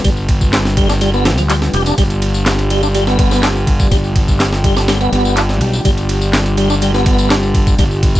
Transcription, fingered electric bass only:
0.04 G1
1.38 D2
1.74 F1
1.98 G1
3.92 G1
5.12 G1
5.61 B1
5.85 G1
7.79 G1

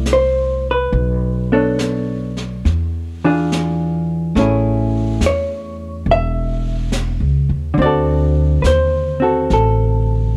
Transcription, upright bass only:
Already playing: C2
0.92 B1
2.65 E2
4.35 A1
5.21 E2
6.06 E1
7.20 C#2
7.49 D#2
7.78 D2
8.64 D#2
9.50 A1

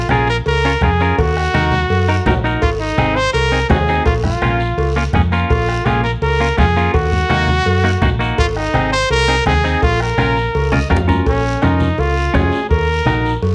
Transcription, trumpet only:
0.11 G#4
0.30 A#4
0.48 A#4
0.84 G#4
1.19 F#4
2.62 F4
2.80 D#4
3.16 C5
3.33 A#4
3.69 G#4
4.06 F4
4.24 F4
5.50 F4
5.85 G#4
6.04 A#4
6.23 A#4
6.58 G#4
6.94 F#4
8.39 F4
8.56 D#4
8.92 C5
9.11 A#4
9.47 G#4
9.83 F4
10.02 A#4
11.28 C#4
11.62 D#4
12.00 F4
12.35 G#4
12.70 A#4

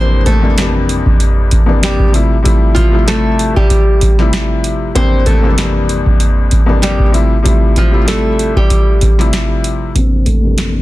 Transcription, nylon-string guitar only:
Already playing: C4 C5
0.26 A3 A4
1.84 G3 G4
2.75 F3 F4
3.08 A3 A4
3.56 G3 G4
4.96 C4 C5
5.26 A3 A4
6.82 G3 G4
7.78 F3 F4
8.08 A3 A4
8.57 G3 G4
9.97 C4 C5
10.26 A3 A4

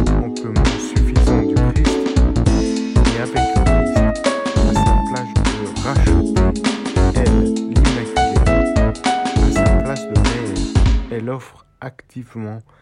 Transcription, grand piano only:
3.36 F#5
3.66 E5
3.96 D#5
4.26 C#5
4.75 A5
8.17 F#5
8.46 E5
8.76 D#5
9.06 F#5
9.56 E5

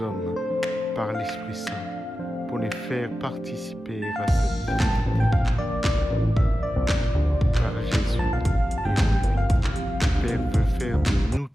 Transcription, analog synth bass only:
4.28 A#1
4.68 A1
4.80 A#1
5.06 A1
5.32 A#1
5.84 C2
6.10 A1
6.37 A#1
6.76 C2
6.89 A#1
7.15 D2
7.41 A#1
8.07 A#1
8.19 A#1
8.33 B1
8.45 C2
8.85 G1
8.98 A1
9.23 G1
9.50 C2
10.02 D2
10.28 B1
10.54 C2
10.94 D2
11.06 C2
11.32 F2

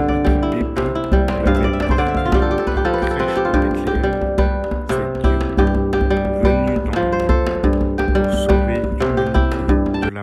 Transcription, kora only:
Already playing: G2 D3 C4 G4 A4 E5
0.08 D5
0.25 G3
0.43 E4
0.76 C3
0.95 E4
1.13 G3
1.29 C4
1.47 G2 F5
1.56 E5
1.64 D5
1.73 E5
1.82 D5
1.91 C5
1.98 D3 D5
2.08 E5
2.17 F5
2.26 F4
2.34 G3 G4
2.42 A4
2.51 G4
2.59 A4
2.67 B4
2.77 G4
2.85 F3 A4
2.94 B4
3.02 G4
3.11 A4
3.20 C4 B4
3.28 A4
3.37 G4
3.45 F4
3.54 G2 G4
3.87 G4
4.03 G3
4.38 G3 B4
4.90 C3
5.24 E4 G4
5.58 G2 G4
5.93 G4
6.10 G3
6.45 G3 B4
6.96 F3
7.12 C5
7.29 A4 C5
7.64 G2
7.98 G4
8.15 G3
8.48 G3 B4
9.00 C3
9.17 G4
9.34 E4 G4
9.69 G2
9.94 A5
10.02 G5

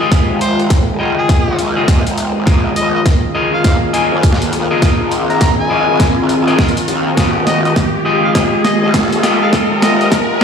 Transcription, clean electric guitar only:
0.00 F4 G4 G#4 D#5
0.11 F4 G4 G#4 D#5
0.99 F4 G#4 D#5 G5
1.76 F4 G4 G#4 D#5
2.46 F4 G#4 A#4 D#5
3.35 F4 G#4 A#4 D#5
3.93 F4 G#4 A#4 D#5
4.71 F4 G#4 A#4 D#5
4.82 F4 A#4
5.70 F4 G#4 A#4 D#5
6.47 F4 G#4 A#4 D#5
7.17 F4 G4 G#4 D#5
8.05 F4 G4 G#4 D#5
8.34 F4 G4 G#4 D#5
9.23 F4 G4 G#4 D#5
9.52 F4 G4 G#4 D#5

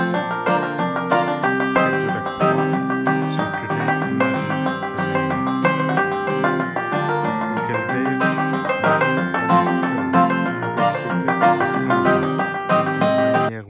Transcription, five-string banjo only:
Already playing: C5
0.00 C4
0.14 D4
0.31 A#4
0.46 C5
0.63 A#4
0.79 D4
0.96 A#4
1.12 F4
1.28 D4
1.43 G4
1.60 G4
1.76 C5
1.93 G4
2.08 G4
2.26 C4
2.41 G4
2.58 G4
2.73 G4
2.90 G4
3.07 G4
3.22 G4
3.39 D#4
3.53 G4
3.70 G4
3.80 F#4
3.88 G4
4.02 G4
4.20 C5
4.34 C4
4.50 G4
4.66 C4
4.82 G4
4.98 G4
5.15 C5
5.30 G4
5.47 C4
5.65 C5
5.79 C5
5.89 F#4
5.97 G4
6.11 C4
6.27 C5
6.44 F4
6.60 F4
6.76 G4
6.92 D4
7.09 A#4
7.25 D4
7.41 F4
7.57 A#4
7.74 C5
7.89 G4
8.05 G4
8.21 C4
8.38 G4
8.53 C4
8.65 D#5
8.69 C5
8.84 A#4
9.01 C5
9.17 F4
9.34 A4
9.50 C4
9.66 G4
9.83 A4
9.98 F4
10.13 A4
10.30 C5
10.46 F4
10.62 A#4
10.77 F4
10.94 C5
11.10 A#4
11.28 G4
11.43 F4
11.60 G4
11.74 G4
11.90 F4
12.05 G4
12.23 D#4
12.39 G4
12.54 G4
12.69 C4
12.86 G4
13.01 C4
13.18 G4
13.34 C4

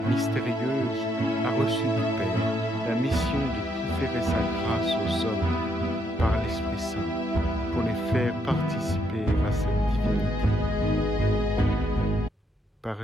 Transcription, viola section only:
0.05 C#4 E4
0.81 C#4
1.20 C#4
1.58 C#4
1.97 C#4
2.35 C#4
2.73 C#4
3.11 B3 E4
3.89 B3
4.27 B3
4.66 B3
5.04 B3
5.43 B3
5.82 B3
6.20 B3 E4
6.97 B3
7.35 B3
7.74 B3
8.12 B3
8.51 B3
8.90 B3
9.28 B3
10.05 B3
10.43 B3
10.81 B3
11.20 B3
11.58 B3
11.97 B3

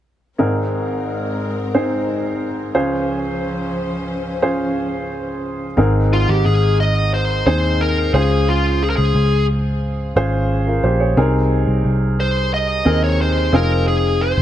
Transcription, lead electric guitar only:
6.13 F4
6.29 G4
6.46 G#4
6.80 D#5
7.14 C5
7.47 C5
7.81 A#4
8.14 G#4
8.49 F4
8.83 G#4
8.90 A#4
8.96 G#4
12.20 C5
12.54 D#5
13.04 C#5
13.21 C5
13.55 A#4
13.88 G#4
14.21 C5

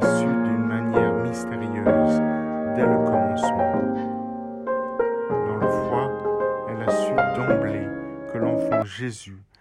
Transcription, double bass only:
0.02 A#1
0.95 F2
1.89 D#2
2.82 A#1
3.73 G#1
5.30 E1
5.61 F1
7.16 C2
7.48 C#2

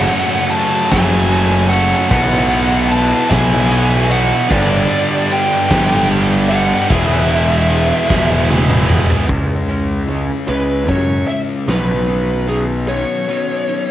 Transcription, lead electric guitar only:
Already playing: F#5
0.51 A5
0.92 G#5
1.69 F#5
2.10 F#5
2.89 A5
3.30 G#5
4.11 F#5
4.51 D5
5.32 G5
6.49 F#5
6.90 E5
10.48 B4
10.89 C#5
11.28 E5
11.70 B4
12.49 G#4
12.88 C#5

